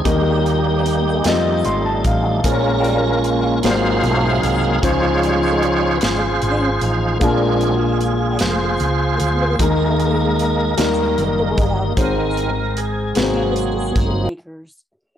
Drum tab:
HH |xxxxxx|xxxxxx|xxxxxx|xxxxxx|
SD |---o--|---o--|---o--|---o--|
BD |o----o|o-----|o-----|o-----|

HH |xxxxxx|xxxxxx|
SD |---o--|---o--|
BD |o----o|o----o|